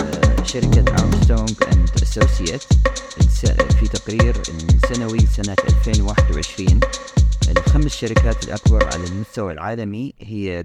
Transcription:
Already playing: A3 C4 E4 G4 C5
0.13 low bongo, shaker
0.23 kick, cross-stick, high conga, shaker
0.38 low bongo, shaker
0.48 shaker
0.62 E1, high conga, shaker
0.72 kick, low bongo, shaker
0.87 cross-stick, shaker
0.97 low bongo, low conga, shaker
1.12 high bongo, high conga, shaker
1.22 kick, shaker
1.37 shaker
1.47 shaker
1.61 cross-stick, shaker
1.72 kick, shaker
1.87 shaker
1.96 kick, shaker
2.12 shaker
2.21 kick, cross-stick, shaker
2.36 shaker
2.46 shaker
2.61 shaker
2.71 kick, shaker
2.85 cross-stick, shaker
2.96 shaker
3.11 shaker
3.20 kick, shaker
3.35 shaker
3.45 kick, shaker
3.59 cross-stick, shaker
3.70 kick, shaker
3.85 shaker
3.95 shaker
4.10 shaker
4.19 kick, cross-stick, shaker
4.34 shaker
4.44 shaker
4.59 shaker
4.69 kick, shaker
4.83 cross-stick, shaker
4.94 shaker
5.09 shaker
5.18 kick, shaker
5.34 shaker
5.44 shaker
5.58 cross-stick, shaker
5.68 kick, shaker
5.83 shaker
5.93 kick, shaker
6.08 shaker
6.18 kick, cross-stick, shaker
6.33 shaker
6.43 shaker
6.58 shaker
6.67 kick, shaker
6.82 cross-stick, shaker
6.93 shaker
7.07 shaker
7.17 kick, shaker
7.32 shaker
7.42 kick, shaker
7.56 cross-stick, shaker
7.66 kick, shaker
7.82 shaker
7.92 shaker
8.07 shaker
8.16 kick, cross-stick, shaker
8.31 shaker
8.42 shaker
8.56 shaker
8.66 kick, shaker
8.81 cross-stick, shaker
8.91 shaker
9.06 shaker

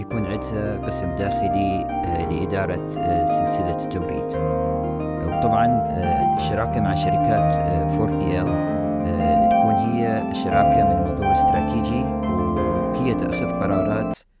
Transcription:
Already playing: G2 G3 D4 E4 G4 A#4
0.10 C2 D5
0.28 D#4
0.47 A#3
0.65 F4
0.83 D#4 D#5
1.03 F4
1.19 A#3 F5
1.35 D#4
1.51 D4
1.70 D#4
1.89 A#3 G5
2.06 F4
2.21 G#1
2.39 C4
2.58 A#3
2.77 D#4
2.95 D4 F5
3.14 D#4
3.29 A#3 D#5
3.47 C4
3.66 A#3
3.83 C4
4.01 A#3 A#4
4.17 D#4
4.33 D#2 C5
4.50 A#3
4.65 G3
4.83 F4
4.99 D#4 D#5
5.17 F4
5.28 G5
5.32 G3 F5
5.50 A#3
5.68 A3
5.85 A#3
6.02 G3 G5
6.19 F4
6.37 D#2
6.55 A#3
6.71 G3
6.87 D4
7.03 C4 F5
7.20 D4
7.36 D#2 D#5
7.55 A#3
7.75 G3
7.93 D4
8.11 C4 A#4
8.29 D4
8.46 F2 D#5
8.67 A3
8.84 G3
8.99 C4
9.19 A#3 F5
9.35 C4
9.50 G3 G5
9.68 A3
9.84 G3
10.03 A3
10.18 G3 A5
10.35 C4
10.51 D2 F5
10.70 C4
10.86 A3
11.05 D4
11.22 C4 G5
11.38 D4
11.53 A3 A5
11.71 C4
11.90 A#3
12.05 C4
12.23 A3 C6
12.38 D4
12.56 A#1 C5
12.75 C4
12.94 A3
13.13 D4
13.32 C4 D5
13.53 D4
13.71 A3 E5
13.91 C4
14.11 A#3

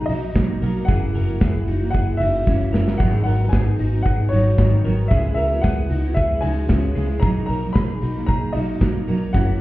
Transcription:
0.06 B1 B2 D#4 F#4 D#5, open hi-hat
0.10 F#3 A#3 D#4
0.34 B1 B2 F#3 A#3 D#4 F#4, kick, snare, closed hi-hat
0.62 B1 B2 F#3 A#3 D#4 F#4 A#4, open hi-hat
0.85 F#1 F#2 C#3 E3 E4 G#4 F#5, kick, closed hi-hat
0.89 A#3 E4
1.14 F#1 F#4 A#4, open hi-hat
1.28 E3 A#3 E4
1.40 F#1 E4 G#4, kick, snare, closed hi-hat
1.68 F#1 D#4 F#4, open hi-hat
1.81 E3 A#3 E4
1.90 E4 G#4 F#5, closed hi-hat
1.95 F#1, kick
2.17 F#1 C#3 E3 D#4 F#4 E5, open hi-hat
2.23 A#3 E4
2.46 F#1 C#3 E3 A#3 C#4 F#4, kick, snare
2.50 E4
2.73 F#1 C#3 E3 A#3 F#4 A#4, snare
2.77 E4
2.88 snare
2.98 G#1 G#2 D#3 F#3 D#4 G#4 F#5, kick, splash
3.02 B3 D#4
3.24 G#1 F#4 A#4 F#5, open hi-hat
3.40 F#3 B3 D#4
3.49 G#4 G#5, kick, closed hi-hat
3.53 G#1 D#4, snare
3.79 G#1 D#4 F#4, open hi-hat
3.92 F#3 B3 D#4
4.02 G#1 D#4 G#4 F#5, kick, closed hi-hat
4.29 G#1 D#3 F#3 D#4 F#4 C#5, open hi-hat
4.33 B3 D#4
4.58 G#1 D#3 F#3 B3 D#4 F#4, kick, snare, closed hi-hat
4.62 D#4
4.84 G#1 D#3 F#3 B3 D#4 F#4 A#4, open hi-hat
5.08 C#2 C#3 G#3 E4 G#4 E5, kick, closed hi-hat
5.12 B3 E4
5.34 C#2 F#4 A#4 E5, open hi-hat
5.52 G#3 B3 E4
5.61 C#2 E4 G#4 F#5, kick, snare, closed hi-hat
5.90 C#2 D#4 F#4, open hi-hat
6.05 G#3 B3 E4
6.14 C#2 E4 G#4 E5, kick, closed hi-hat
6.41 C#2 C#3 G#3 D#4 F#4 G#5, open hi-hat
6.46 B3 E4
6.69 C#2 C#3 G#3 B3 C#4 F#4, kick, snare, closed hi-hat
6.73 E4
6.95 C#2 C#3 G#3 B3 E4 G#4, open hi-hat
7.20 B1 B2 D#4 G#4 A#5, kick, closed hi-hat
7.24 F#3 A#3 D#4
7.46 B1 F#4 A#4 A#5, open hi-hat
7.61 F#3 A#3 D#4
7.73 B1 D#4 G#4 B5, kick, snare, closed hi-hat
8.01 B1 D#4 F#4, open hi-hat
8.15 F#3 A#3 D#4
8.26 B1 D#4 G#4 A#5, kick, closed hi-hat
8.53 B1 B2 F#3 A#3 D#4 F#4 D#5, open hi-hat
8.57 D#4
8.81 B1 B2 F#3 A#3 D#4 F#4, kick, snare, closed hi-hat
8.85 D#4
9.08 B1 B2 F#3 A#3 D#4 F#4 A#4, open hi-hat
9.33 F#1 F#2 C#3 E3 A#3 C#4 E4 F#4 F#5, kick, closed hi-hat

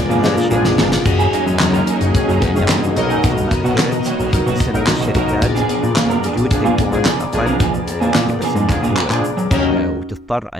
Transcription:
Already playing: G#3 B3 D4 F4 G#4 A#4 D5
0.09 A#2 F3 B3 D4 G#4, shaker
0.23 F3 D4 G#4, muted clean electric guitar stroke, snare, shaker
0.37 A#2, muted clean electric guitar stroke, shaker
0.50 A#1 F3 D4 G#4, muted clean electric guitar stroke, shaker
0.64 muted clean electric guitar stroke, snare, shaker
0.77 G1 F3 B3 D4 G#4, snare, shaker
0.92 muted clean electric guitar stroke, snare, shaker
1.05 F#1 F#3 A#3 C#4 D#4 F#4 G#4 A#4 D#5, muted clean electric guitar stroke, kick, crash, shaker
1.19 F#3 A#3 D#4 G#4, shaker
1.32 F#3 A#3 D#4 G#4, closed hi-hat, shaker
1.46 F#2, muted clean electric guitar stroke, shaker
1.59 F#2, muted clean electric guitar stroke, snare, clap, closed hi-hat, shaker
1.73 F#3 A#3 D#4 A#4, shaker
1.87 F#3 A#3 D#4 G#4, closed hi-hat, shaker
2.01 F#1, muted clean electric guitar stroke, closed hi-hat, shaker
2.14 F#2 D#3 C#4 G#4, muted clean electric guitar stroke, kick, closed hi-hat, shaker
2.28 F#2 F#3 A#3 D#4 G#4, shaker
2.42 muted clean electric guitar stroke, kick, closed hi-hat, shaker
2.55 F#1 D#3 C#4 G#4, muted clean electric guitar stroke, shaker
2.68 F#3 A#3 D#4 G#4, snare, clap, closed hi-hat, shaker
2.83 muted clean electric guitar stroke, shaker
2.96 B1 F#3 B3 D#4 F#4 A#4 D#5, muted clean electric guitar stroke, closed hi-hat, shaker
3.09 F#3 A#3 D#4 G#4, shaker
3.23 B1 F#3 A#3 D#4 F#4, kick, closed hi-hat, shaker
3.37 muted clean electric guitar stroke, shaker
3.51 muted clean electric guitar stroke, kick, closed hi-hat, shaker
3.64 B2 F#3 A#3 D#4 F#4, shaker
3.78 B2, muted clean electric guitar stroke, snare, clap, closed hi-hat, shaker
3.92 muted clean electric guitar stroke, shaker
4.05 F#3 A#3 D#4 F#4, closed hi-hat, shaker
4.19 B1 F#3 A#3 D#4 F#4, shaker
4.32 B2 F#3 D#4 A#4, muted clean electric guitar stroke, kick, closed hi-hat, shaker
4.46 B2 F#3 A#3 D#4 F#4, shaker
4.60 muted clean electric guitar stroke, kick, closed hi-hat, shaker
4.73 B1 F#3 D#4 A#4, muted clean electric guitar stroke, shaker
4.87 B1, muted clean electric guitar stroke, snare, clap, closed hi-hat, shaker
5.01 F#3 A#3 D#4 F#4, shaker
5.14 B1 F#3 A#3 D#4 F#4 A#4, kick, closed hi-hat, shaker
5.28 muted clean electric guitar stroke, shaker
5.42 A#1 B3 G#4 A#4 D5, muted clean electric guitar stroke, kick, closed hi-hat, shaker
5.55 F3 B3 D4 G#4, shaker
5.69 F3 B3 D4 G#4, closed hi-hat, shaker
5.83 A#2, muted clean electric guitar stroke, shaker
5.96 A#2, muted clean electric guitar stroke, snare, clap, closed hi-hat, shaker
6.09 F3 B3 D4 A#4, shaker
6.23 F3 B3 D4 G#4, closed hi-hat, shaker
6.37 A#1, muted clean electric guitar stroke, closed hi-hat, shaker
6.50 A#2 F3 D4 G#4, muted clean electric guitar stroke, kick, closed hi-hat, shaker
6.64 A#2 F3 B3 D4 G#4, shaker
6.78 muted clean electric guitar stroke, kick, closed hi-hat, shaker
6.91 A#1 F3 D4 G#4, muted clean electric guitar stroke, shaker
7.05 F3 B3 D4 G#4, snare, clap, closed hi-hat, shaker
7.18 muted clean electric guitar stroke, shaker
7.32 B1 F3 D4 G#4, muted clean electric guitar stroke, closed hi-hat, shaker
7.46 F3 B3 D4 A#4, shaker
7.60 A#1 F3 B3 D4 G#4, kick, closed hi-hat, shaker
7.73 muted clean electric guitar stroke, shaker
7.87 muted clean electric guitar stroke, closed hi-hat, shaker
8.00 A#2 F3 B3 D4 G#4, shaker
8.14 A#2, muted clean electric guitar stroke, snare, clap, closed hi-hat, shaker
8.28 muted clean electric guitar stroke, shaker
8.42 F3 B3 D4 G#4, closed hi-hat, shaker
8.55 G#2 F3 B3 D4 G#4, shaker
8.69 F3 D4 G#4, muted clean electric guitar stroke, kick, clap, shaker
8.82 A#2 F3 B3 D4 G#4, shaker
8.96 muted clean electric guitar stroke, clap, shaker
9.10 A#2 F3 D4 G#4, muted clean electric guitar stroke, clap, shaker
9.24 muted clean electric guitar stroke, shaker
9.37 F#2, muted clean electric guitar stroke, shaker
9.51 D#2 F#3 A#3 C#4 D#4 F#4 A#4 D#5, kick, crash, shaker

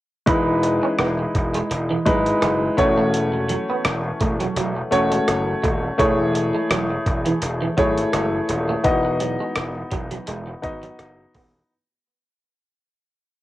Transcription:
0.26 E1 E3 G#3 D#4 E4 B4, kick, closed hi-hat
0.63 muted clean electric guitar stroke, closed hi-hat
0.83 C#4
0.99 E1 B3, cross-stick, closed hi-hat
1.19 muted clean electric guitar stroke
1.35 E1, kick, closed hi-hat
1.54 G#3, closed hi-hat
1.71 E1, muted clean electric guitar stroke, closed hi-hat
1.91 E3
2.06 G#1 F#3 G#3 D#4 E4 B4, kick, closed hi-hat
2.26 closed hi-hat
2.42 F#1 G#3, cross-stick, closed hi-hat
2.77 E1 E3 A3 C#4 F#4 C#5, muted clean electric guitar stroke, kick, closed hi-hat
2.98 A3
3.14 closed hi-hat
3.34 muted clean electric guitar stroke
3.49 F#3, closed hi-hat
3.70 B3
3.85 E1, muted clean electric guitar stroke, cross-stick, closed hi-hat
4.21 E1 A3, kick, closed hi-hat
4.40 F#3, closed hi-hat
4.56 E1 F#3, closed hi-hat
4.77 muted clean electric guitar stroke
4.91 E1 A3 C#4 F#4 C#5, closed hi-hat
5.12 G#3, closed hi-hat
5.28 F#1, cross-stick, closed hi-hat
5.63 D#1 A3, kick, closed hi-hat
5.98 E1 E3 A3 E4 G#4 C#5, kick, closed hi-hat
6.35 muted clean electric guitar stroke, closed hi-hat
6.54 G#3
6.70 E1 F#3, cross-stick, closed hi-hat
6.90 muted clean electric guitar stroke
7.06 E1, kick, closed hi-hat
7.26 E3, closed hi-hat
7.42 E1, muted clean electric guitar stroke, closed hi-hat
7.62 E3
7.77 G#1 F#3 A3 E4 G#4 C#5, kick, closed hi-hat
7.98 closed hi-hat
8.13 F#1 G#3, cross-stick, closed hi-hat
8.49 D#1, muted clean electric guitar stroke, closed hi-hat
8.69 A3
8.84 E1 E3 B3 D#4 F#4 D#5, kick, closed hi-hat
9.05 muted clean electric guitar stroke
9.20 F#3, closed hi-hat
9.40 G#3
9.56 E1, muted clean electric guitar stroke, cross-stick, closed hi-hat
9.91 E1 F#3, kick, closed hi-hat
10.11 F#3, closed hi-hat
10.27 E1 G#3, closed hi-hat
10.47 muted clean electric guitar stroke
10.62 G#1 B3 D#4 F#4 D#5, kick, closed hi-hat
10.83 F#3, closed hi-hat
10.99 F#1, cross-stick, closed hi-hat
11.35 D#1 B3, kick, open hi-hat

